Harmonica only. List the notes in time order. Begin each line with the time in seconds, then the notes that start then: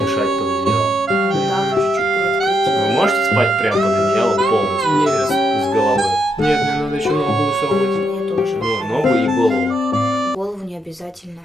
Already playing: C#5
0.65 C#5
1.07 F5
1.32 G5
1.73 E5
1.99 F5
2.40 G5
3.05 F5
3.71 E5
4.38 C#5
4.85 B4
5.05 E5
5.30 G5
5.64 G#5
5.73 A5
5.98 G#5
6.42 F#5
7.05 C#5
8.61 C6
8.82 A5
9.05 F5
9.28 A5
9.50 F5
9.72 D5
9.93 D5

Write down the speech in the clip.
дышать под одеялом? Ну, вот так, чуть-чуть приоткрыть его. Вы можете спать прямо под одеялом полностью? Нет. С, с головой? Нет, мне надо еще ногу высовывать. Мне тоже. Ну, Понятно. ногу и голову. Голову не обязательно.